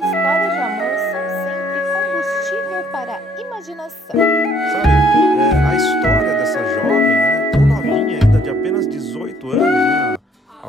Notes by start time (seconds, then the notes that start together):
Already playing: F#3 C#4 E4 F#4 G#4 A#4 G#5
0.12 E5
0.46 F#5
0.79 D#5
1.13 C#5
4.14 A#3 D#4 E5
4.18 E4 G#4
4.44 G#5
4.50 F#5
4.84 C#2 G#5
5.14 A#3 D#4
5.19 E4 F#4
5.37 G#5
5.51 C#2 F#5
6.04 G#1 E5
6.19 D#5
6.54 C#5
6.83 A#3 C#4
6.88 E4 G#4 E5
7.53 C#2
7.84 A#3 D#4
7.88 E4 F#4
8.21 G#1
9.53 A#3 C#4
9.57 D#4 F#4 F#5